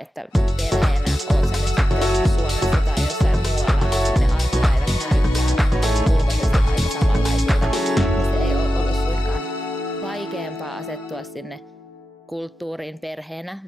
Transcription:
0.35 F#1 F#3 E4 F#4 A4 C#5 F#5 E6, kick, tambourine, shaker
0.47 closed hi-hat, tambourine, shaker
0.59 E5, open hi-hat, tambourine
0.71 F#1 F#3 E4 F#4 A4 C#5, closed hi-hat, tambourine, shaker
0.76 A5
0.83 kick, clap, tambourine, shaker
0.96 tambourine, shaker
1.06 C#2, open hi-hat, tambourine
1.19 closed hi-hat, tambourine, shaker
1.30 F#3 E4 F#4 A4 C#5, kick, tambourine, shaker
1.43 F#1, cross-stick, tambourine, shaker
1.54 cross-stick, open hi-hat, tambourine
1.67 closed hi-hat, tambourine, shaker
1.78 kick, clap, tambourine, shaker
1.91 F#1 F#3 E4 F#4 A4 C#5, closed hi-hat, tambourine, shaker
2.01 F#3 E4 F#4 A4 C#5, open hi-hat, tambourine
2.15 closed hi-hat, tambourine, shaker
2.25 F#1, kick, tambourine, shaker
2.38 closed hi-hat, tambourine, shaker
2.49 open hi-hat, tambourine
2.62 F#1 F#3 E4 F#4 A4 C#5, closed hi-hat, tambourine, shaker
2.72 kick, clap, tambourine, shaker
2.86 tambourine, shaker
2.97 C#2, open hi-hat, tambourine
3.10 closed hi-hat, tambourine, shaker
3.20 F#3 E4 F#4 A4 C#5, kick, tambourine, shaker
3.34 F#1, cross-stick, tambourine, shaker
3.44 cross-stick, open hi-hat, tambourine
3.57 closed hi-hat, tambourine, shaker
3.68 kick, clap, tambourine, shaker
3.81 F#1 F#3 E4 F#4 A4 C#5, clap, closed hi-hat, tambourine, shaker
3.92 E4 F#4 A4 C#5, open hi-hat, tambourine
4.05 closed hi-hat, tambourine, shaker
4.16 B1 B2 D#4 B4 C#5 D#5 C#6, kick, tambourine, shaker
4.29 closed hi-hat, tambourine, shaker
4.39 open hi-hat, tambourine
4.53 B1 B2 D#4 F#4 B4 C#5, closed hi-hat, tambourine, shaker
4.64 kick, clap, tambourine, shaker
4.77 shaker
4.85 F#1 B5, open hi-hat, tambourine
5.00 closed hi-hat, tambourine, shaker
5.11 B2 D#4 F#4 B4 C#5, kick, tambourine, shaker
5.24 B1, cross-stick, tambourine, shaker
5.35 cross-stick, open hi-hat, tambourine
5.48 closed hi-hat, tambourine, shaker
5.59 kick, clap, tambourine, shaker
5.72 A1 D#4 F#4 B4 C#5, closed hi-hat, tambourine, shaker
5.82 A3 C#4 E4 G#4 A4 C#5 G#5 C#6, open hi-hat, tambourine
5.95 closed hi-hat, tambourine, shaker
6.06 A1 A3 E4 G#4 A4 C#5, kick, tambourine, shaker
6.19 closed hi-hat, tambourine, shaker
6.26 A4, tambourine
6.30 open hi-hat
6.43 A1 A3 E4 G#4 A4 C#5 G#5, kick, closed hi-hat, tambourine, shaker
6.54 kick, clap, tambourine, shaker
6.67 tambourine, shaker
6.77 E1, open hi-hat, tambourine
6.91 closed hi-hat, tambourine, shaker
7.01 A3 E4 G#4 A4 C#5, kick, tambourine, shaker
7.14 A1, cross-stick, closed hi-hat, tambourine, shaker
7.25 cross-stick, open hi-hat, tambourine
7.38 closed hi-hat, tambourine, shaker
7.49 kick, clap, tambourine, shaker
7.62 A1 A3 E4 G#4 A4 C#5, clap, closed hi-hat, tambourine, shaker
7.73 F#3 E4 G#4 A4 C#5, open hi-hat, tambourine
7.86 closed hi-hat, tambourine, shaker
7.97 F#1 E4 F#4 A4 C#5 F#5 E6, snare, floor tom
8.05 A4
8.12 F#5

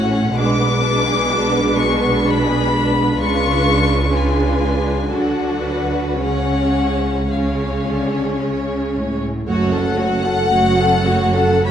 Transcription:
Already playing: A1 A2 A3 C#4 F#4 C#5 F#5
0.10 C#4
0.35 B1 B2 G#3 D4 B4 D6
0.59 B3
0.83 D4
1.08 G#4
1.32 D4
1.53 B3
1.77 G#3 C#6
2.01 B3
2.24 D4 B5
2.48 G#4
2.71 D4
2.94 B3
3.17 C#2 C#3 G#3 D4 F4 B4 C#6
4.12 G#3 D4 F4 B4 G#5
5.11 D2 D3 F#3 D4 F#4 A4 F#5
5.63 B4
6.18 C#2 C#3 G#3 C#4 C#5 F#5
7.29 C#3 G#3 C#4 C#5 F5
7.85 D3
8.39 C#3
8.93 A2
9.47 F#1 F#2 A3 F#4 C#5 F#5
9.73 F#3 C#4 A4 F#5
9.99 A3 F#4 C#5
10.24 F#3 C#4 A4 F#5
10.51 F#1 F#2 A3 F#4 C#5
10.77 F#3 C#4 A4 F#5
11.06 A3 F#4 C#5
11.34 F#3 C#4 A4 F#5
11.63 F#1 F#2 A3 F#4 C#5 B5

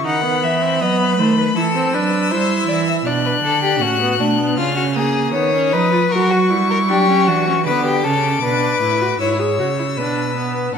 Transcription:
0.05 D#3 D#4 F#5 B5
0.24 B3
0.43 E3 E5
0.62 C4
0.81 F#3 B3 D#5
1.00 B4
1.18 D#3 A3 C5
1.38 B4
1.56 E3 E4 A4 E6
1.75 C4
1.94 F#3 D4 B4
2.31 G3 E4 C5
2.68 E3 D5
2.88 E5
3.05 B2 D4 D5 F#6
3.25 B4
3.43 D3 A4
3.63 G4
3.81 A2 C#4 F#4
4.01 B3
4.19 B2 A3 D4
4.39 B3
4.57 C#3 C#4 F4 F6
4.76 F#4
4.95 A#3 G#4 D#6
5.33 D#3 B3 C#5
5.54 C#4
5.72 F3 D#4 B4
5.92 F4
6.11 F#3 F#4 A#4 C#6
6.31 F#4
6.50 G3 E4
6.70 A#4
6.89 F#3 D4 G4
7.09 C#4
7.27 E3 D4 F#4
7.47 C#4
7.66 D3 B3 B4 D6
7.85 G4
8.04 C#3 C#4 A4
8.43 B2 D4 B4
8.82 A2 E4
9.01 F#4
9.20 G#2 E4 C#5 E6
9.39 G#4
9.59 C#3 F#4
9.78 E4
9.97 B2 D4 B4
10.36 B3

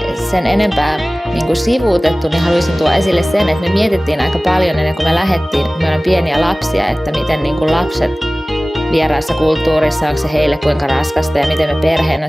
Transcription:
Already playing: G#1 A#4
0.18 A#1 D#4 F4 A#4
0.45 A#1 D#4 F4 A#4
0.72 A#1 D#4 F4 G4 C5
0.98 A#1 D#4 F4 A#4
1.25 A#1 D#4 F4 A#4
1.52 C2 D#4 F4 A#4
1.79 A#1 D#4 F4 A#4
2.05 D2 D#4 F4 G#4 A#4
2.32 D#2 D#4 G4 A#4, downlifter
2.59 D#2 D#4 G4 C5
2.86 D#2 D#4 G4 A#4 D#5
3.13 D#2 D#4 G4 A#4
3.40 D#2 D#4 G4 A#4 C5
3.66 F2 D#4 G4 A#4
3.93 D#2 D#4 G4 A#4
4.20 D2 D#4 G4 G#4 A#4
4.47 D#2 D#4 G4 A#4
4.73 D#2 D#4 G4 A#4
5.00 D#2 D#4 G4 A#4 D#5
5.27 D#2 D#4 G4 A#4
5.54 D#2 D#4 G4 A#4 C5
5.81 F2 D#4 G4 A#4
6.07 D#2 D#4 G4 A#4
6.34 G#1 D#4 G4 A#4 D#5
6.61 A#1 D#4 F4 A#4
6.88 A#1 D#4 F4 A#4
7.14 A#1 D#4 F4 A#4 C5
7.41 A#1 D#4 F4 A#4
7.68 A#1 D#4 F4 G4 A#4
7.95 C2 D#4 F4 A#4
8.22 A#1 D#4 F4 A#4
8.48 G#1 D#4 F4 G#4 A#4
8.75 A#1 D#4 F4 A#4
9.02 A#1 D#4 F4 A#4
9.29 A#1 D#4 F4 A#4 C5
9.56 A#1 D#4 F4 A#4
9.82 A#1 D#4 F4 A#4
10.09 C2 D#4 F4 G4
10.36 A#1 D#4 F4 C5
10.63 D2 D#4 F4 G#4
10.89 D#2 D#4 G4 A#4
11.16 D#2 D#4 G4 A#4
11.43 D#2 D#4 G4 A#4 D#5
11.70 D#2 D#4 G4 A#4
11.97 D#2 D#4 G4 A#4 C5

